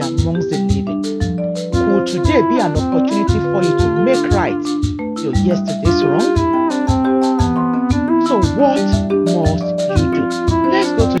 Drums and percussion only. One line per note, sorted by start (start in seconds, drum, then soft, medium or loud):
0.02 shekere medium
0.18 shekere medium
0.52 shekere medium
0.70 shekere medium
1.04 shekere medium
1.21 shekere medium
1.56 shekere medium
1.73 shekere medium
2.08 shekere medium
2.24 shekere medium
2.59 shekere medium
2.76 shekere medium
3.11 shekere medium
3.28 shekere medium
3.63 shekere medium
3.79 shekere medium
4.14 shekere medium
4.31 shekere medium
4.66 shekere medium
4.83 shekere medium
5.17 shekere medium
5.35 shekere medium
5.68 shekere medium
5.85 shekere medium
6.20 shekere medium
6.36 shekere medium
6.71 shekere medium
6.88 shekere medium
7.23 shekere medium
7.40 shekere medium
7.90 shekere medium
8.26 shekere medium
8.43 shekere medium
8.77 shekere medium
8.92 shekere medium
9.27 shekere medium
9.46 shekere medium
9.79 shekere medium
9.96 shekere medium
10.31 shekere medium
10.48 shekere medium
10.82 shekere medium
10.99 shekere medium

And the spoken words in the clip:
amongst the living. Could today be an opportunity for you to make right your yesterday's wrong? So, what must you do? Let's go to